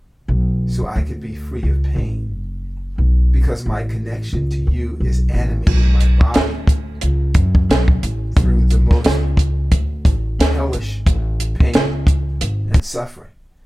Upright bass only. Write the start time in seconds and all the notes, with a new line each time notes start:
0.28 B1
0.81 muted upright bass stroke
0.96 D2
1.63 C#2
1.96 A1
2.31 F#1
2.98 B1
3.51 muted upright bass stroke
3.66 A1
4.33 C#2
4.67 D2
5.00 B1
5.34 A1
5.67 B1
6.21 muted upright bass stroke
6.35 D2
7.03 C#2
7.35 F#2
7.69 B1
8.03 A1
8.37 B1
8.91 muted upright bass stroke
9.05 C#2
9.72 D2
10.05 A1
10.39 D2
10.74 G#1
11.07 A1
11.61 muted upright bass stroke
11.74 C#2
12.41 G#1
12.75 A1